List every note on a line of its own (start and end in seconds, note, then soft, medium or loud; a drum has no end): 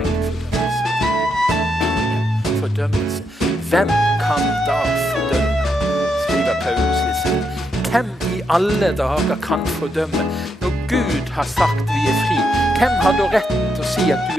0.04 0.51 E1 medium
0.04 0.27 E3 medium
0.04 0.27 A3 medium
0.04 0.27 D4 medium
0.04 0.27 E4 medium
0.04 0.27 A4 medium
0.04 brush sweep medium
0.04 kick soft
0.04 snare soft
0.52 0.99 B1 medium
0.52 0.64 E3 medium
0.52 0.64 A3 medium
0.52 0.65 D4 medium
0.52 0.65 E4 medium
0.52 0.65 A4 medium
0.52 0.87 G#5 medium
0.52 kick soft
0.52 snare medium
0.52 hi-hat pedal soft
0.85 1.04 A5 loud
0.85 snare soft
1.00 1.30 D2 medium
1.00 1.23 E3 medium
1.00 1.23 A3 medium
1.00 1.23 D4 medium
1.00 1.23 E4 medium
1.00 1.23 A4 medium
1.00 1.32 B5 medium
1.00 brush sweep medium
1.00 kick soft
1.00 snare soft
1.33 1.53 B5 loud
1.33 muted upright bass stroke soft
1.48 1.95 E2 loud
1.48 1.60 E3 medium
1.48 1.60 A3 medium
1.48 1.61 D4 medium
1.48 1.61 E4 medium
1.48 1.61 A4 medium
1.48 2.30 A5 medium
1.48 kick soft
1.48 snare medium
1.48 hi-hat pedal medium
1.80 1.95 A3 medium
1.80 1.95 C#4 medium
1.80 1.95 E4 medium
1.80 1.95 F#4 medium
1.80 1.95 A4 medium
1.80 snare soft
1.96 2.43 A2 medium
1.96 2.19 C#3 medium
1.96 2.19 E3 medium
1.96 2.19 A3 medium
1.96 2.19 C#4 medium
1.96 2.20 F#4 medium
1.96 brush sweep medium
1.96 kick soft
1.96 snare soft
2.44 2.91 G#2 medium
2.44 2.56 C#3 medium
2.44 2.57 E3 medium
2.44 2.57 A3 medium
2.44 2.57 C#4 medium
2.44 2.57 F#4 medium
2.44 kick soft
2.44 snare medium
2.44 hi-hat pedal medium
2.93 3.22 F#2 medium
2.93 3.15 C#3 medium
2.93 3.15 E3 medium
2.93 3.16 A3 medium
2.93 3.16 C#4 medium
2.93 3.16 F#4 medium
2.93 brush sweep soft
2.93 kick soft
2.93 snare soft
3.25 muted upright bass stroke soft
3.40 3.87 E2 loud
3.40 3.52 C#3 medium
3.40 3.53 E3 medium
3.40 3.53 A3 medium
3.40 3.53 C#4 medium
3.40 3.53 F#4 medium
3.40 kick soft
3.40 snare medium
3.40 hi-hat pedal medium
3.72 3.86 B3 medium
3.72 3.87 C#4 medium
3.72 3.87 E4 medium
3.72 3.87 G#4 medium
3.72 3.87 A4 medium
3.88 4.27 A1 loud
3.88 4.11 C#3 medium
3.88 4.11 E3 medium
3.88 4.11 A3 medium
3.88 4.12 C#4 medium
3.88 4.12 G#4 medium
3.88 4.18 G#5 loud
3.88 brush sweep medium
3.88 kick soft
3.88 snare soft
4.21 4.70 F#5 medium
4.36 4.77 A1 medium
4.36 4.48 C#3 medium
4.36 4.49 E3 medium
4.36 4.49 A3 medium
4.36 4.49 C#4 medium
4.36 4.49 G#4 medium
4.36 kick soft
4.36 snare medium
4.36 hi-hat pedal medium
4.68 5.17 E5 loud
4.84 5.25 B1 medium
4.84 5.07 C#3 medium
4.84 5.07 E3 medium
4.84 5.07 A3 medium
4.84 5.08 C#4 medium
4.84 5.08 G#4 medium
4.84 brush sweep soft
4.84 kick soft
4.84 snare soft
5.16 5.31 B3 medium
5.16 5.31 C#4 medium
5.16 5.31 E4 medium
5.16 5.31 G#4 medium
5.16 5.31 A4 medium
5.16 5.34 C#5 medium
5.32 5.74 C#2 medium
5.32 5.44 C#3 medium
5.32 5.45 E3 medium
5.32 5.45 A3 medium
5.32 5.45 C#4 medium
5.32 5.45 G#4 medium
5.32 5.65 E5 medium
5.32 kick soft
5.32 snare medium
5.32 hi-hat pedal medium
5.63 6.29 D5 loud
5.63 snare soft
5.80 6.19 D2 medium
5.80 6.03 D3 medium
5.80 6.03 F#3 medium
5.80 6.03 A3 medium
5.80 6.04 C#4 medium
5.80 6.04 F#4 medium
5.80 brush sweep medium
5.80 kick soft
5.80 snare soft
6.28 6.70 E2 medium
6.28 6.41 D3 medium
6.28 6.41 F#3 medium
6.28 6.41 A3 medium
6.28 6.41 C#4 medium
6.28 6.41 F#4 medium
6.28 6.63 E5 loud
6.28 kick soft
6.28 snare medium
6.28 hi-hat pedal medium
6.45 snare soft
6.61 7.57 F#5 medium
6.61 snare soft
6.76 7.18 D2 medium
6.76 6.99 D3 medium
6.76 6.99 F#3 medium
6.76 7.05 A3 medium
6.76 7.00 A3 medium
6.76 7.05 C#4 soft
6.76 7.00 C#4 medium
6.76 7.06 D4 medium
6.76 7.06 F#4 medium
6.76 7.00 F#4 medium
6.76 7.06 A4 medium
6.76 brush sweep soft
6.76 kick soft
6.76 snare soft
7.24 7.66 C#2 medium
7.24 7.37 D3 medium
7.24 7.37 F#3 medium
7.24 7.37 A3 medium
7.24 7.37 C#4 medium
7.24 7.37 F#4 medium
7.24 kick soft
7.24 snare medium
7.24 hi-hat pedal medium
7.41 snare soft
7.57 snare soft
7.73 8.11 B1 loud
7.73 7.96 B2 medium
7.73 7.96 F#3 medium
7.73 7.96 A3 medium
7.73 7.96 D4 medium
7.73 7.96 F#4 medium
7.73 brush sweep medium
7.73 kick soft
7.73 snare soft
8.20 8.62 B1 medium
8.20 8.33 B2 medium
8.20 8.33 F#3 medium
8.20 8.33 A3 medium
8.20 8.33 D4 medium
8.20 8.33 F#4 medium
8.20 kick soft
8.20 snare medium
8.20 hi-hat pedal medium
8.53 snare soft
8.68 9.10 C#2 medium
8.68 8.91 B2 medium
8.68 8.92 F#3 medium
8.68 8.92 A3 medium
8.68 8.92 D4 medium
8.68 8.92 F#4 medium
8.68 brush sweep soft
8.68 kick soft
8.68 snare soft
9.17 9.58 D2 medium
9.17 9.29 B2 medium
9.17 9.29 F#3 medium
9.17 9.29 A3 medium
9.17 9.29 D4 medium
9.17 9.29 F#4 medium
9.17 kick soft
9.17 snare medium
9.17 hi-hat pedal medium
9.48 9.63 G#3 medium
9.48 9.63 B3 medium
9.48 9.64 D4 medium
9.48 9.64 E4 medium
9.48 9.64 G#4 medium
9.64 10.42 E2 medium
9.64 9.88 E3 medium
9.64 9.88 B3 medium
9.64 9.88 D4 medium
9.64 9.88 G#4 medium
9.64 brush sweep medium
9.64 kick soft
9.64 snare soft
10.12 10.25 E3 medium
10.12 10.42 G#3 medium
10.12 10.25 B3 medium
10.12 10.42 B3 medium
10.12 10.25 D4 medium
10.12 10.42 D4 medium
10.12 10.42 E4 medium
10.12 10.25 G#4 medium
10.12 10.43 G#4 medium
10.12 kick soft
10.12 snare medium
10.12 hi-hat pedal medium
10.45 snare soft
10.61 11.02 C#2 medium
10.61 10.84 E3 medium
10.61 10.84 B3 medium
10.61 10.84 D4 medium
10.61 10.84 G#4 medium
10.61 brush sweep soft
10.61 kick soft
10.61 snare soft
10.92 11.07 G#3 medium
10.92 11.07 B3 medium
10.92 11.07 D4 medium
10.92 11.08 E4 medium
10.92 11.08 G#4 medium
11.08 11.50 B1 medium
11.08 11.21 E3 medium
11.08 11.21 B3 medium
11.08 11.21 D4 medium
11.08 11.22 G#4 medium
11.08 kick soft
11.08 snare medium
11.08 hi-hat pedal medium
11.42 snare soft
11.57 12.34 A1 medium
11.57 11.80 C#3 medium
11.57 11.80 E3 medium
11.57 11.80 A3 medium
11.57 11.80 C#4 medium
11.57 11.80 G#4 medium
11.57 11.71 B5 medium
11.57 brush sweep medium
11.57 kick soft
11.57 snare soft
11.89 12.38 A5 loud
12.05 12.17 C#3 medium
12.05 12.18 E3 medium
12.05 12.18 A3 medium
12.05 12.18 C#4 medium
12.05 12.18 G#4 medium
12.05 kick soft
12.05 snare medium
12.05 hi-hat pedal medium
12.36 12.51 A3 medium
12.36 12.52 C#4 medium
12.36 12.52 E4 medium
12.36 12.52 G#4 medium
12.36 12.52 A4 medium
12.36 12.84 G#5 loud
12.36 snare soft
12.53 13.30 E1 medium
12.53 12.76 C#3 medium
12.53 12.76 E3 medium
12.53 12.76 A3 medium
12.53 12.76 C#4 medium
12.53 12.77 G#4 medium
12.53 brush sweep soft
12.53 kick soft
12.53 snare soft
12.85 13.02 F#5 medium
13.01 13.13 C#3 medium
13.01 13.13 E3 medium
13.01 13.14 A3 medium
13.01 13.14 C#4 medium
13.01 13.14 G#4 medium
13.01 13.34 G#5 medium
13.01 kick soft
13.01 snare medium
13.01 hi-hat pedal medium
13.32 13.80 D#5 medium
13.49 14.26 B1 medium
13.49 13.72 B2 medium
13.49 13.72 F#3 medium
13.49 13.72 A3 medium
13.49 13.72 D#4 medium
13.49 13.73 F#4 medium
13.49 brush sweep medium
13.49 kick soft
13.49 snare soft
13.81 13.98 D#5 medium
13.81 snare soft
13.96 14.09 B2 medium
13.96 14.09 F#3 medium
13.96 14.10 A3 medium
13.96 14.10 D#4 medium
13.96 14.10 F#4 medium
13.96 14.30 F#5 medium
13.96 kick soft
13.96 snare medium
13.96 hi-hat pedal medium
14.29 14.36 A5 medium
14.29 snare soft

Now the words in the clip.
ingen fordømmelse. Ingen fordømmelse. Hvem kan da fordømme? skriver Paulus litt senere. Hvem i alle dager kan fordømme? Når Gud har sagt vi er fri, hvem har da retten til å si at du